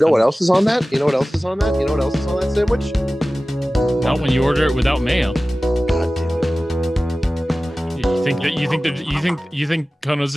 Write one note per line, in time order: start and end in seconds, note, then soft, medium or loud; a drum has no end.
0.54 snare medium
0.67 snare medium
0.81 snare medium
0.94 snare medium
1.07 snare medium
1.21 snare medium
1.34 mid tom medium
1.61 1.80 C#2 loud
1.61 3.71 E4 medium
1.61 3.71 G#4 medium
1.61 3.71 C#5 medium
1.61 kick loud
1.61 closed hi-hat medium
1.74 closed hi-hat medium
1.88 2.06 C#2 loud
1.88 closed hi-hat medium
2.01 closed hi-hat medium
2.14 2.33 C#2 loud
2.14 snare loud
2.28 closed hi-hat medium
2.41 2.60 C#2 loud
2.41 closed hi-hat medium
2.55 closed hi-hat medium
2.68 2.87 C#2 loud
2.68 kick medium
2.68 closed hi-hat medium
2.81 closed hi-hat soft
2.95 3.13 C#2 loud
2.95 kick medium
2.95 closed hi-hat medium
3.08 closed hi-hat medium
3.21 3.40 C#2 loud
3.21 snare loud
3.35 closed hi-hat medium
3.48 3.67 C#2 loud
3.48 closed hi-hat medium
3.62 closed hi-hat soft
3.75 3.94 B1 loud
3.75 5.59 D#4 medium
3.75 5.59 F#4 medium
3.75 5.59 B4 medium
3.75 kick loud
3.75 closed hi-hat medium
3.88 closed hi-hat medium
4.02 4.21 B1 loud
4.02 closed hi-hat medium
4.15 closed hi-hat medium
4.28 4.47 B1 loud
4.28 snare loud
4.42 closed hi-hat medium
4.55 4.74 B1 loud
4.55 closed hi-hat medium
4.69 closed hi-hat medium
4.82 5.01 B1 loud
4.82 kick medium
4.82 closed hi-hat medium
4.96 closed hi-hat soft
5.09 5.28 B1 loud
5.09 closed hi-hat medium
5.22 closed hi-hat medium
5.36 5.55 B1 medium
5.36 snare loud
5.49 closed hi-hat medium
5.62 5.81 B1 loud
5.62 5.89 D#4 medium
5.62 5.89 F#4 soft
5.62 5.88 B4 medium
5.62 closed hi-hat medium
5.76 closed hi-hat medium
5.89 6.08 E2 loud
5.89 8.00 E4 medium
5.89 8.00 G#4 medium
5.89 8.00 B4 medium
5.89 kick loud
5.89 closed hi-hat medium
6.03 closed hi-hat medium
6.16 6.35 E2 loud
6.16 closed hi-hat medium
6.30 closed hi-hat medium
6.43 6.62 E2 loud
6.43 snare loud
6.56 closed hi-hat medium
6.70 6.88 E2 loud
6.70 closed hi-hat medium
6.83 closed hi-hat medium
6.96 7.15 E2 loud
6.96 kick medium
6.96 closed hi-hat medium
7.10 closed hi-hat medium
7.23 7.42 E2 loud
7.23 kick loud
7.23 closed hi-hat medium
7.37 closed hi-hat medium
7.50 7.69 E2 loud
7.50 snare loud
7.63 closed hi-hat medium
7.77 7.96 E2 loud
7.77 closed hi-hat medium
7.90 closed hi-hat soft
8.04 8.22 F#2 loud
8.04 10.12 C#4 medium
8.04 10.12 F#4 medium
8.04 10.12 B4 medium
8.04 kick loud
8.04 closed hi-hat medium
8.17 closed hi-hat medium
8.30 8.49 F#2 loud
8.30 closed hi-hat medium
8.44 closed hi-hat medium
8.57 8.76 F#2 loud
8.57 snare loud
8.71 closed hi-hat medium
8.84 9.03 F#2 loud
8.84 closed hi-hat medium
8.98 closed hi-hat medium
9.11 9.29 F#2 loud
9.11 kick medium
9.11 closed hi-hat medium
9.24 closed hi-hat soft
9.37 9.56 F#2 loud
9.37 9.62 A#5 medium
9.37 closed hi-hat medium
9.51 closed hi-hat medium
9.64 9.83 F#2 loud
9.64 9.89 G#5 medium
9.64 snare loud
9.78 closed hi-hat medium
9.91 10.10 F#2 loud
9.91 10.12 F#5 medium
9.91 closed hi-hat medium
10.04 closed hi-hat medium